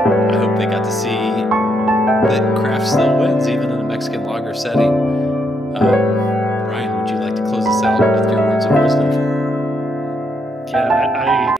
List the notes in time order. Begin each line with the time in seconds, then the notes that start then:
Already playing: F5 A5
0.05 A2 G3 B4
0.12 C#5
1.51 A5 C#6
1.88 A5
2.07 E5 G5
2.22 A2 G3 A#4 C#5
2.92 D3 C4
2.96 F4 E5
4.74 D3 C4 F4 D5
5.81 A2 G3 B4
5.87 C5
5.93 C#5
7.66 B5
7.84 G5
7.99 A2 G3 A#4 C#5 E5
8.38 E5
8.70 D3 C4 F4
8.76 E5
10.74 E5 G5
10.90 F5 A5
11.27 G5 B5
11.47 A5 C6